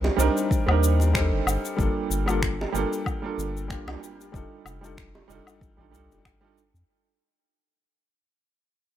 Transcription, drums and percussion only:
0.04 high bongo medium
0.19 cabasa medium
0.37 cabasa soft
0.51 kick loud
0.51 cabasa soft
0.68 low woodblock medium
0.83 cabasa medium
1.00 high bongo medium
1.00 cabasa soft
1.15 finger snap medium
1.15 kick loud
1.15 cabasa soft
1.47 cabasa medium
1.47 low woodblock medium
1.65 cabasa soft
1.79 kick loud
1.79 cabasa soft
2.11 cabasa medium
2.28 cabasa soft
2.28 low woodblock medium
2.42 finger snap medium
2.42 kick medium
2.42 cabasa soft
2.61 high bongo medium
2.75 cabasa medium
2.93 cabasa soft
3.06 kick loud
3.06 cabasa soft
3.06 low woodblock medium
3.39 cabasa medium
3.57 cabasa soft
3.70 finger snap medium
3.70 kick loud
3.70 cabasa soft
3.88 high bongo medium
3.88 low woodblock medium
4.03 cabasa medium
4.21 cabasa soft
4.34 kick loud
4.34 cabasa soft
4.66 cabasa medium
4.66 low woodblock medium
4.84 cabasa soft
4.98 finger snap medium
4.98 kick medium
4.98 cabasa soft
5.15 high bongo medium
5.30 cabasa medium
5.47 cabasa soft
5.47 low woodblock medium
5.61 kick medium
5.61 cabasa soft
5.94 cabasa medium
6.11 high bongo medium
6.11 cabasa soft
6.25 finger snap medium
6.25 kick loud
6.25 cabasa soft
6.25 low woodblock medium
6.58 cabasa medium
6.75 cabasa soft

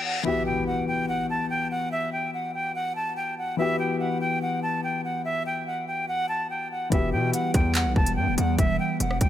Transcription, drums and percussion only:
6.92 kick loud
6.92 closed hi-hat medium
7.33 closed hi-hat medium
7.54 kick loud
7.54 closed hi-hat medium
7.75 clap loud
7.75 closed hi-hat medium
7.96 kick loud
8.06 closed hi-hat medium
8.38 closed hi-hat medium
8.59 kick loud
8.59 closed hi-hat medium
9.00 closed hi-hat medium
9.11 cross-stick medium
9.21 kick loud
9.21 closed hi-hat medium

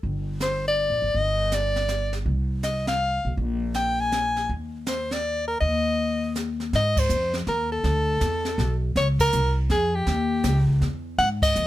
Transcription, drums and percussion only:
0.03 brush sweep soft
0.03 kick soft
0.40 snare medium
0.40 hi-hat pedal medium
1.15 brush sweep soft
1.15 kick soft
1.52 snare medium
1.52 hi-hat pedal medium
1.76 snare soft
1.88 snare medium
1.88 hi-hat pedal soft
2.13 snare soft
2.26 brush sweep soft
2.26 kick soft
2.63 snare medium
2.63 hi-hat pedal soft
2.87 snare soft
3.37 brush sweep soft
3.37 kick soft
3.74 snare medium
3.74 hi-hat pedal soft
4.12 snare medium
4.12 hi-hat pedal soft
4.36 snare soft
4.49 brush sweep soft
4.49 kick soft
4.86 snare medium
4.86 hi-hat pedal medium
5.11 snare soft
5.61 brush sweep soft
5.61 kick soft
6.35 snare soft
6.35 hi-hat pedal medium
6.60 snare soft
6.73 brush sweep soft
6.73 kick soft
6.73 snare soft
6.97 kick medium
6.97 crash medium
7.09 hi-hat pedal medium
7.34 snare soft
7.47 kick soft
7.47 snare soft
7.84 brush sweep soft
7.84 kick soft
7.84 snare soft
8.21 kick soft
8.21 snare medium
8.21 hi-hat pedal medium
8.45 snare soft
8.58 kick soft
8.58 snare soft
8.95 brush sweep soft
8.95 kick soft
8.95 snare soft
9.19 kick medium
9.19 crash medium
9.32 hi-hat pedal medium
9.70 kick soft
9.70 snare soft
10.07 brush sweep medium
10.07 kick soft
10.07 snare soft
10.44 kick soft
10.44 snare medium
10.44 hi-hat pedal medium
10.68 kick soft
10.81 kick soft
10.81 snare soft
11.18 brush sweep medium
11.18 kick soft
11.18 snare soft
11.42 kick medium
11.42 crash medium
11.56 hi-hat pedal medium

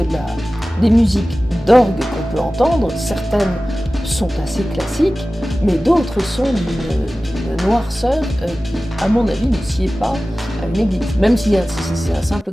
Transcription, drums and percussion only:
0.10 snare soft
0.10 closed hi-hat medium
0.27 closed hi-hat medium
0.37 snare medium
0.45 closed hi-hat soft
0.54 clap soft
0.62 clap loud
0.62 closed hi-hat medium
0.89 kick medium
0.89 snare soft
0.97 closed hi-hat medium
1.07 kick loud
1.15 snare medium
1.15 closed hi-hat medium
1.33 kick loud
1.33 closed hi-hat medium
1.50 snare soft
1.50 closed hi-hat medium
1.68 closed hi-hat medium
1.77 snare soft
2.02 clap loud
2.02 closed hi-hat medium
2.12 snare soft
2.36 closed hi-hat medium
2.54 closed hi-hat medium
2.63 snare medium
2.71 kick loud
2.71 closed hi-hat medium
2.88 snare soft
2.88 closed hi-hat soft
3.07 closed hi-hat medium
3.15 snare soft
3.24 closed hi-hat medium
3.33 clap soft
3.41 clap loud
3.41 closed hi-hat medium
3.68 snare soft
3.76 closed hi-hat medium
3.86 kick loud
3.93 snare medium
3.93 closed hi-hat medium
4.11 kick loud
4.11 closed hi-hat medium
4.29 snare soft
4.29 closed hi-hat medium
4.47 closed hi-hat medium
4.56 snare medium
4.81 clap loud
4.81 closed hi-hat medium
4.91 snare soft
5.16 closed hi-hat medium
5.33 closed hi-hat soft
5.42 snare medium
5.50 kick loud
5.50 closed hi-hat medium
5.68 snare soft
5.68 closed hi-hat medium
5.85 closed hi-hat medium
5.95 snare medium
6.03 closed hi-hat medium
6.12 clap soft
6.20 snare medium
6.20 clap loud
6.20 closed hi-hat medium
6.37 closed hi-hat medium
6.44 snare medium
6.55 snare medium
6.55 closed hi-hat medium
6.67 snare medium
6.72 closed hi-hat medium
6.79 snare loud
6.90 kick loud
6.90 closed hi-hat medium
7.08 snare soft
7.08 closed hi-hat medium
7.25 closed hi-hat medium
7.34 snare medium
7.59 clap loud
7.59 closed hi-hat medium
7.69 snare medium
7.95 closed hi-hat medium
8.12 closed hi-hat medium
8.22 snare medium
8.30 kick loud
8.30 closed hi-hat medium
8.47 snare soft
8.47 closed hi-hat medium
8.65 closed hi-hat medium
8.74 snare medium
8.82 closed hi-hat medium
8.92 clap soft
8.99 clap loud
8.99 closed hi-hat medium
9.26 snare soft
9.34 closed hi-hat medium
9.44 kick loud
9.52 snare medium
9.52 closed hi-hat medium
9.70 kick loud
9.70 closed hi-hat medium
9.86 snare soft
9.86 closed hi-hat soft
10.03 closed hi-hat medium
10.13 snare soft
10.39 clap loud
10.39 closed hi-hat medium
10.48 snare soft
10.75 closed hi-hat medium
10.91 closed hi-hat soft
11.01 snare medium
11.09 kick loud
11.09 closed hi-hat medium
11.26 snare soft
11.26 closed hi-hat medium
11.44 closed hi-hat medium
11.52 snare medium
11.61 closed hi-hat medium
11.70 clap soft
11.78 clap loud
11.78 closed hi-hat medium
12.06 kick medium
12.06 snare soft
12.14 closed hi-hat medium
12.23 kick loud
12.31 snare medium
12.31 closed hi-hat medium

